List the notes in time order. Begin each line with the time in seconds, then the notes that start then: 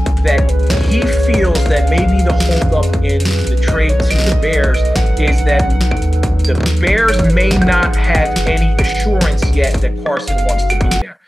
Already playing: C#4
0.06 C#2 F3 G#4 B4, kick, closed hi-hat
0.17 closed hi-hat
0.28 C#5, closed hi-hat
0.38 kick, closed hi-hat
0.49 B4, closed hi-hat
0.59 closed hi-hat
0.63 closed hi-hat
0.67 snare, closed hi-hat
0.70 C#5, kick, closed hi-hat
0.74 kick, closed hi-hat
0.77 kick, closed hi-hat
0.81 kick, closed hi-hat
0.83 kick, closed hi-hat
0.86 kick, closed hi-hat
0.89 closed hi-hat
0.91 closed hi-hat
1.02 kick, closed hi-hat
1.13 C#2, closed hi-hat
1.23 closed hi-hat
1.34 kick, closed hi-hat
1.45 closed hi-hat
1.55 B1 F5, snare, closed hi-hat
1.66 kick, closed hi-hat
1.68 closed hi-hat
1.71 closed hi-hat
1.74 C#2, closed hi-hat
1.76 closed hi-hat
1.87 closed hi-hat
1.98 kick, closed hi-hat
2.08 closed hi-hat
2.19 closed hi-hat
2.30 kick, closed hi-hat
2.40 snare, closed hi-hat
2.46 snare
2.51 snare, closed hi-hat
2.54 snare, closed hi-hat
2.58 F2, kick, closed hi-hat
2.62 closed hi-hat
2.65 closed hi-hat
2.69 closed hi-hat
2.72 closed hi-hat
2.83 closed hi-hat
2.93 kick, closed hi-hat
3.09 closed hi-hat
3.20 closed hi-hat
3.25 snare
3.28 snare
3.31 snare
3.33 snare
3.36 snare
3.39 snare
3.41 snare, closed hi-hat
3.44 B1 F#3 D#4 A4, snare, closed hi-hat
3.57 closed hi-hat
3.68 D#5, kick, closed hi-hat
3.89 C#5, closed hi-hat
4.00 kick
4.11 D#5, snare, closed hi-hat, claves
4.13 snare
4.16 snare
4.18 snare
4.21 snare, closed hi-hat
4.24 snare
4.26 snare
4.29 kick, snare, closed hi-hat
4.42 closed hi-hat
4.53 B1, closed hi-hat
4.64 kick, closed hi-hat
4.74 closed hi-hat, claves
4.85 closed hi-hat
4.96 A1 F#5, kick, snare, closed hi-hat
5.06 closed hi-hat
5.17 B1, closed hi-hat
5.28 kick, closed hi-hat, claves
5.38 closed hi-hat
5.49 closed hi-hat
5.59 kick, closed hi-hat
5.70 closed hi-hat
5.81 snare
5.91 kick, claves
5.97 closed hi-hat
6.02 D#2, closed hi-hat
6.13 closed hi-hat
6.23 kick, closed hi-hat
6.39 closed hi-hat
6.45 closed hi-hat, claves
6.55 kick, closed hi-hat
6.58 kick
6.61 kick
6.63 kick, snare
6.76 closed hi-hat
6.87 G#1 G#4 B4, kick, closed hi-hat
6.98 closed hi-hat
7.08 C#5, closed hi-hat, claves
7.14 closed hi-hat
7.19 kick, closed hi-hat
7.24 closed hi-hat
7.30 B4, closed hi-hat
7.40 closed hi-hat
7.51 F#5, kick, snare, closed hi-hat
7.56 kick
7.62 kick, closed hi-hat, claves
7.67 kick
7.72 closed hi-hat
7.83 kick, closed hi-hat
7.93 G#1, closed hi-hat
8.04 closed hi-hat
8.15 kick, closed hi-hat
8.25 closed hi-hat
8.36 F#1, snare, closed hi-hat
8.47 kick, closed hi-hat
8.57 G#1, closed hi-hat
8.79 kick, closed hi-hat, claves
8.84 closed hi-hat
8.89 closed hi-hat
8.95 closed hi-hat
9.00 closed hi-hat
9.21 kick, snare, closed hi-hat
9.32 closed hi-hat
9.42 C#2, kick, closed hi-hat, claves
9.53 closed hi-hat
9.64 G#1, closed hi-hat
9.67 closed hi-hat
9.71 kick, closed hi-hat
9.74 closed hi-hat
9.78 closed hi-hat
9.81 closed hi-hat
10.06 cross-stick
10.17 cross-stick
10.28 F#1 A3 C#4 F#4 A4 F5, closed hi-hat
10.38 closed hi-hat
10.49 closed hi-hat
10.59 closed hi-hat
10.70 F#5, closed hi-hat, claves
10.81 kick, closed hi-hat
10.91 snare, closed hi-hat, claves